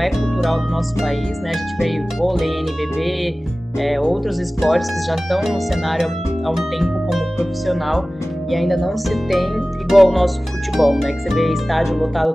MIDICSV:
0, 0, Header, 1, 5, 480
1, 0, Start_track
1, 0, Tempo, 558140
1, 106, Time_signature, 4, 2, 24, 8
1, 10536, End_track
2, 0, Start_track
2, 0, Title_t, "Mandolin"
2, 0, Program_c, 0, 25
2, 122, Note_on_c, 0, 73, 73
2, 360, Note_off_c, 0, 73, 0
2, 372, Note_on_c, 0, 75, 81
2, 805, Note_off_c, 0, 75, 0
2, 850, Note_on_c, 0, 77, 98
2, 1317, Note_off_c, 0, 77, 0
2, 1321, Note_on_c, 0, 80, 91
2, 1806, Note_off_c, 0, 80, 0
2, 1810, Note_on_c, 0, 77, 90
2, 1871, Note_off_c, 0, 77, 0
2, 2053, Note_on_c, 0, 75, 80
2, 2285, Note_off_c, 0, 75, 0
2, 2298, Note_on_c, 0, 73, 71
2, 2728, Note_off_c, 0, 73, 0
2, 3972, Note_on_c, 0, 80, 91
2, 4182, Note_off_c, 0, 80, 0
2, 4203, Note_on_c, 0, 80, 87
2, 4440, Note_off_c, 0, 80, 0
2, 4451, Note_on_c, 0, 79, 96
2, 4684, Note_off_c, 0, 79, 0
2, 4693, Note_on_c, 0, 77, 93
2, 4902, Note_off_c, 0, 77, 0
2, 4921, Note_on_c, 0, 77, 94
2, 5159, Note_off_c, 0, 77, 0
2, 5160, Note_on_c, 0, 76, 92
2, 5644, Note_off_c, 0, 76, 0
2, 5647, Note_on_c, 0, 75, 89
2, 6119, Note_off_c, 0, 75, 0
2, 6122, Note_on_c, 0, 72, 74
2, 7518, Note_off_c, 0, 72, 0
2, 7790, Note_on_c, 0, 72, 78
2, 8016, Note_off_c, 0, 72, 0
2, 8020, Note_on_c, 0, 75, 87
2, 8468, Note_off_c, 0, 75, 0
2, 8510, Note_on_c, 0, 77, 100
2, 8999, Note_off_c, 0, 77, 0
2, 9003, Note_on_c, 0, 80, 89
2, 9217, Note_off_c, 0, 80, 0
2, 9232, Note_on_c, 0, 79, 101
2, 9471, Note_off_c, 0, 79, 0
2, 9475, Note_on_c, 0, 77, 87
2, 9716, Note_off_c, 0, 77, 0
2, 9723, Note_on_c, 0, 74, 82
2, 9960, Note_off_c, 0, 74, 0
2, 9966, Note_on_c, 0, 72, 70
2, 10402, Note_off_c, 0, 72, 0
2, 10536, End_track
3, 0, Start_track
3, 0, Title_t, "Nylon-string guitar"
3, 0, Program_c, 1, 24
3, 96, Note_on_c, 1, 46, 50
3, 98, Note_on_c, 1, 56, 55
3, 101, Note_on_c, 1, 61, 54
3, 102, Note_on_c, 1, 63, 56
3, 782, Note_off_c, 1, 56, 0
3, 783, Note_off_c, 1, 61, 0
3, 784, Note_off_c, 1, 63, 0
3, 820, Note_on_c, 1, 56, 61
3, 825, Note_on_c, 1, 61, 62
3, 829, Note_on_c, 1, 63, 63
3, 1036, Note_off_c, 1, 46, 0
3, 1061, Note_on_c, 1, 53, 50
3, 1503, Note_off_c, 1, 56, 0
3, 1505, Note_off_c, 1, 61, 0
3, 1508, Note_off_c, 1, 63, 0
3, 1518, Note_off_c, 1, 53, 0
3, 1533, Note_on_c, 1, 56, 59
3, 1539, Note_on_c, 1, 62, 59
3, 1542, Note_on_c, 1, 67, 61
3, 1861, Note_off_c, 1, 56, 0
3, 1863, Note_off_c, 1, 62, 0
3, 1865, Note_off_c, 1, 67, 0
3, 2020, Note_on_c, 1, 51, 53
3, 2022, Note_on_c, 1, 61, 47
3, 2024, Note_on_c, 1, 65, 50
3, 2028, Note_on_c, 1, 68, 51
3, 2331, Note_off_c, 1, 61, 0
3, 2333, Note_off_c, 1, 65, 0
3, 2335, Note_off_c, 1, 68, 0
3, 2492, Note_on_c, 1, 61, 55
3, 2493, Note_on_c, 1, 65, 49
3, 2498, Note_on_c, 1, 68, 53
3, 2958, Note_off_c, 1, 51, 0
3, 2974, Note_off_c, 1, 65, 0
3, 2975, Note_off_c, 1, 61, 0
3, 2978, Note_off_c, 1, 68, 0
3, 2978, Note_on_c, 1, 46, 47
3, 3215, Note_on_c, 1, 61, 65
3, 3218, Note_on_c, 1, 65, 60
3, 3225, Note_on_c, 1, 68, 68
3, 3421, Note_off_c, 1, 61, 0
3, 3423, Note_off_c, 1, 65, 0
3, 3424, Note_off_c, 1, 68, 0
3, 3464, Note_on_c, 1, 61, 56
3, 3467, Note_on_c, 1, 65, 55
3, 3470, Note_on_c, 1, 68, 61
3, 3905, Note_off_c, 1, 61, 0
3, 3906, Note_off_c, 1, 65, 0
3, 3908, Note_off_c, 1, 68, 0
3, 3916, Note_off_c, 1, 46, 0
3, 3942, Note_on_c, 1, 58, 50
3, 3943, Note_on_c, 1, 53, 52
3, 3946, Note_on_c, 1, 63, 50
3, 3951, Note_on_c, 1, 68, 55
3, 4419, Note_off_c, 1, 58, 0
3, 4422, Note_off_c, 1, 63, 0
3, 4423, Note_off_c, 1, 68, 0
3, 4658, Note_on_c, 1, 58, 59
3, 4664, Note_on_c, 1, 63, 63
3, 4664, Note_on_c, 1, 68, 65
3, 4879, Note_off_c, 1, 53, 0
3, 4892, Note_on_c, 1, 53, 53
3, 5342, Note_off_c, 1, 58, 0
3, 5345, Note_off_c, 1, 63, 0
3, 5345, Note_off_c, 1, 68, 0
3, 5353, Note_off_c, 1, 53, 0
3, 5374, Note_on_c, 1, 61, 63
3, 5380, Note_on_c, 1, 64, 62
3, 5383, Note_on_c, 1, 67, 65
3, 5839, Note_off_c, 1, 61, 0
3, 5842, Note_off_c, 1, 64, 0
3, 5844, Note_off_c, 1, 67, 0
3, 5846, Note_on_c, 1, 44, 50
3, 5853, Note_on_c, 1, 53, 53
3, 5854, Note_on_c, 1, 60, 58
3, 5860, Note_on_c, 1, 63, 55
3, 6166, Note_off_c, 1, 53, 0
3, 6168, Note_off_c, 1, 60, 0
3, 6169, Note_off_c, 1, 63, 0
3, 6341, Note_on_c, 1, 53, 58
3, 6347, Note_on_c, 1, 60, 53
3, 6347, Note_on_c, 1, 63, 55
3, 6791, Note_off_c, 1, 44, 0
3, 6811, Note_on_c, 1, 51, 51
3, 7024, Note_off_c, 1, 53, 0
3, 7025, Note_off_c, 1, 60, 0
3, 7027, Note_off_c, 1, 63, 0
3, 7050, Note_on_c, 1, 53, 59
3, 7057, Note_on_c, 1, 60, 65
3, 7060, Note_on_c, 1, 63, 66
3, 7258, Note_off_c, 1, 53, 0
3, 7260, Note_off_c, 1, 60, 0
3, 7263, Note_off_c, 1, 63, 0
3, 7291, Note_on_c, 1, 53, 59
3, 7296, Note_on_c, 1, 60, 56
3, 7301, Note_on_c, 1, 63, 65
3, 7606, Note_off_c, 1, 53, 0
3, 7609, Note_off_c, 1, 60, 0
3, 7611, Note_off_c, 1, 63, 0
3, 7753, Note_off_c, 1, 51, 0
3, 7778, Note_on_c, 1, 53, 51
3, 7782, Note_on_c, 1, 58, 50
3, 7785, Note_on_c, 1, 63, 48
3, 7789, Note_on_c, 1, 68, 52
3, 8464, Note_off_c, 1, 58, 0
3, 8466, Note_off_c, 1, 63, 0
3, 8467, Note_off_c, 1, 68, 0
3, 8501, Note_on_c, 1, 58, 62
3, 8506, Note_on_c, 1, 68, 65
3, 8510, Note_on_c, 1, 63, 64
3, 8717, Note_off_c, 1, 53, 0
3, 8744, Note_on_c, 1, 48, 51
3, 9184, Note_off_c, 1, 58, 0
3, 9187, Note_off_c, 1, 68, 0
3, 9188, Note_off_c, 1, 63, 0
3, 9228, Note_on_c, 1, 58, 59
3, 9232, Note_on_c, 1, 63, 59
3, 9235, Note_on_c, 1, 68, 60
3, 9680, Note_off_c, 1, 48, 0
3, 9687, Note_off_c, 1, 58, 0
3, 9688, Note_off_c, 1, 63, 0
3, 9688, Note_off_c, 1, 68, 0
3, 9702, Note_on_c, 1, 46, 51
3, 9702, Note_on_c, 1, 56, 54
3, 9708, Note_on_c, 1, 62, 59
3, 9710, Note_on_c, 1, 60, 50
3, 10144, Note_off_c, 1, 56, 0
3, 10146, Note_off_c, 1, 60, 0
3, 10147, Note_off_c, 1, 62, 0
3, 10184, Note_on_c, 1, 56, 49
3, 10187, Note_on_c, 1, 60, 51
3, 10190, Note_on_c, 1, 62, 55
3, 10536, Note_off_c, 1, 46, 0
3, 10536, Note_off_c, 1, 56, 0
3, 10536, Note_off_c, 1, 60, 0
3, 10536, Note_off_c, 1, 62, 0
3, 10536, End_track
4, 0, Start_track
4, 0, Title_t, "Upright bass"
4, 0, Program_c, 2, 32
4, 100, Note_on_c, 2, 34, 102
4, 1027, Note_off_c, 2, 34, 0
4, 1062, Note_on_c, 2, 41, 88
4, 1509, Note_off_c, 2, 41, 0
4, 1538, Note_on_c, 2, 34, 97
4, 1987, Note_off_c, 2, 34, 0
4, 2023, Note_on_c, 2, 39, 98
4, 2948, Note_off_c, 2, 39, 0
4, 2975, Note_on_c, 2, 34, 95
4, 3904, Note_off_c, 2, 34, 0
4, 3934, Note_on_c, 2, 41, 105
4, 4864, Note_off_c, 2, 41, 0
4, 4896, Note_on_c, 2, 41, 90
4, 5346, Note_off_c, 2, 41, 0
4, 5372, Note_on_c, 2, 39, 99
4, 5823, Note_off_c, 2, 39, 0
4, 5855, Note_on_c, 2, 32, 102
4, 6785, Note_off_c, 2, 32, 0
4, 6816, Note_on_c, 2, 39, 85
4, 7745, Note_off_c, 2, 39, 0
4, 7780, Note_on_c, 2, 29, 108
4, 8707, Note_off_c, 2, 29, 0
4, 8740, Note_on_c, 2, 36, 90
4, 9668, Note_off_c, 2, 36, 0
4, 9700, Note_on_c, 2, 34, 96
4, 10536, Note_off_c, 2, 34, 0
4, 10536, End_track
5, 0, Start_track
5, 0, Title_t, "Drums"
5, 97, Note_on_c, 9, 37, 61
5, 97, Note_on_c, 9, 42, 56
5, 102, Note_on_c, 9, 36, 58
5, 183, Note_off_c, 9, 37, 0
5, 183, Note_off_c, 9, 42, 0
5, 188, Note_off_c, 9, 36, 0
5, 340, Note_on_c, 9, 42, 43
5, 426, Note_off_c, 9, 42, 0
5, 581, Note_on_c, 9, 42, 41
5, 667, Note_off_c, 9, 42, 0
5, 822, Note_on_c, 9, 37, 55
5, 822, Note_on_c, 9, 42, 45
5, 908, Note_off_c, 9, 37, 0
5, 908, Note_off_c, 9, 42, 0
5, 1065, Note_on_c, 9, 36, 58
5, 1065, Note_on_c, 9, 42, 60
5, 1151, Note_off_c, 9, 36, 0
5, 1151, Note_off_c, 9, 42, 0
5, 1300, Note_on_c, 9, 42, 45
5, 1386, Note_off_c, 9, 42, 0
5, 1545, Note_on_c, 9, 37, 62
5, 1545, Note_on_c, 9, 42, 44
5, 1631, Note_off_c, 9, 37, 0
5, 1631, Note_off_c, 9, 42, 0
5, 1784, Note_on_c, 9, 42, 43
5, 1870, Note_off_c, 9, 42, 0
5, 2023, Note_on_c, 9, 36, 61
5, 2028, Note_on_c, 9, 42, 55
5, 2109, Note_off_c, 9, 36, 0
5, 2114, Note_off_c, 9, 42, 0
5, 2268, Note_on_c, 9, 42, 40
5, 2354, Note_off_c, 9, 42, 0
5, 2509, Note_on_c, 9, 37, 56
5, 2509, Note_on_c, 9, 42, 39
5, 2595, Note_off_c, 9, 37, 0
5, 2595, Note_off_c, 9, 42, 0
5, 2744, Note_on_c, 9, 42, 40
5, 2830, Note_off_c, 9, 42, 0
5, 2979, Note_on_c, 9, 36, 59
5, 2982, Note_on_c, 9, 42, 54
5, 3065, Note_off_c, 9, 36, 0
5, 3068, Note_off_c, 9, 42, 0
5, 3221, Note_on_c, 9, 37, 61
5, 3221, Note_on_c, 9, 42, 43
5, 3307, Note_off_c, 9, 37, 0
5, 3307, Note_off_c, 9, 42, 0
5, 3465, Note_on_c, 9, 42, 47
5, 3551, Note_off_c, 9, 42, 0
5, 3704, Note_on_c, 9, 42, 45
5, 3790, Note_off_c, 9, 42, 0
5, 3936, Note_on_c, 9, 37, 57
5, 3936, Note_on_c, 9, 42, 57
5, 3937, Note_on_c, 9, 36, 59
5, 4022, Note_off_c, 9, 37, 0
5, 4022, Note_off_c, 9, 42, 0
5, 4023, Note_off_c, 9, 36, 0
5, 4180, Note_on_c, 9, 42, 46
5, 4266, Note_off_c, 9, 42, 0
5, 4418, Note_on_c, 9, 42, 37
5, 4504, Note_off_c, 9, 42, 0
5, 4658, Note_on_c, 9, 37, 57
5, 4658, Note_on_c, 9, 42, 45
5, 4744, Note_off_c, 9, 37, 0
5, 4744, Note_off_c, 9, 42, 0
5, 4896, Note_on_c, 9, 36, 56
5, 4898, Note_on_c, 9, 42, 60
5, 4982, Note_off_c, 9, 36, 0
5, 4984, Note_off_c, 9, 42, 0
5, 5136, Note_on_c, 9, 42, 49
5, 5222, Note_off_c, 9, 42, 0
5, 5374, Note_on_c, 9, 37, 59
5, 5374, Note_on_c, 9, 42, 43
5, 5460, Note_off_c, 9, 37, 0
5, 5460, Note_off_c, 9, 42, 0
5, 5617, Note_on_c, 9, 42, 44
5, 5703, Note_off_c, 9, 42, 0
5, 5855, Note_on_c, 9, 42, 59
5, 5857, Note_on_c, 9, 36, 62
5, 5941, Note_off_c, 9, 42, 0
5, 5943, Note_off_c, 9, 36, 0
5, 6100, Note_on_c, 9, 42, 45
5, 6186, Note_off_c, 9, 42, 0
5, 6338, Note_on_c, 9, 37, 52
5, 6338, Note_on_c, 9, 42, 39
5, 6424, Note_off_c, 9, 37, 0
5, 6424, Note_off_c, 9, 42, 0
5, 6578, Note_on_c, 9, 42, 41
5, 6664, Note_off_c, 9, 42, 0
5, 6820, Note_on_c, 9, 36, 62
5, 6820, Note_on_c, 9, 42, 55
5, 6906, Note_off_c, 9, 36, 0
5, 6906, Note_off_c, 9, 42, 0
5, 7058, Note_on_c, 9, 37, 64
5, 7058, Note_on_c, 9, 42, 41
5, 7144, Note_off_c, 9, 37, 0
5, 7144, Note_off_c, 9, 42, 0
5, 7304, Note_on_c, 9, 42, 45
5, 7390, Note_off_c, 9, 42, 0
5, 7541, Note_on_c, 9, 36, 51
5, 7542, Note_on_c, 9, 42, 44
5, 7627, Note_off_c, 9, 36, 0
5, 7628, Note_off_c, 9, 42, 0
5, 7780, Note_on_c, 9, 36, 57
5, 7784, Note_on_c, 9, 37, 56
5, 7784, Note_on_c, 9, 42, 56
5, 7866, Note_off_c, 9, 36, 0
5, 7870, Note_off_c, 9, 37, 0
5, 7870, Note_off_c, 9, 42, 0
5, 8025, Note_on_c, 9, 42, 44
5, 8111, Note_off_c, 9, 42, 0
5, 8267, Note_on_c, 9, 42, 37
5, 8353, Note_off_c, 9, 42, 0
5, 8504, Note_on_c, 9, 37, 60
5, 8504, Note_on_c, 9, 42, 45
5, 8590, Note_off_c, 9, 37, 0
5, 8590, Note_off_c, 9, 42, 0
5, 8740, Note_on_c, 9, 36, 64
5, 8741, Note_on_c, 9, 42, 58
5, 8826, Note_off_c, 9, 36, 0
5, 8827, Note_off_c, 9, 42, 0
5, 8975, Note_on_c, 9, 42, 49
5, 9061, Note_off_c, 9, 42, 0
5, 9221, Note_on_c, 9, 37, 61
5, 9221, Note_on_c, 9, 42, 48
5, 9307, Note_off_c, 9, 37, 0
5, 9307, Note_off_c, 9, 42, 0
5, 9457, Note_on_c, 9, 42, 43
5, 9543, Note_off_c, 9, 42, 0
5, 9700, Note_on_c, 9, 42, 58
5, 9702, Note_on_c, 9, 36, 59
5, 9786, Note_off_c, 9, 42, 0
5, 9788, Note_off_c, 9, 36, 0
5, 9941, Note_on_c, 9, 42, 44
5, 10027, Note_off_c, 9, 42, 0
5, 10184, Note_on_c, 9, 37, 60
5, 10184, Note_on_c, 9, 42, 41
5, 10270, Note_off_c, 9, 37, 0
5, 10270, Note_off_c, 9, 42, 0
5, 10427, Note_on_c, 9, 42, 43
5, 10513, Note_off_c, 9, 42, 0
5, 10536, End_track
0, 0, End_of_file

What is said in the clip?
é cultural do nosso país, né, a gente vê vôlei, NBB, é, outros esportes que já estão no cenário há um tempo como profissional, e ainda não se tem igual o nosso futebol, né, que você vê estádio lotado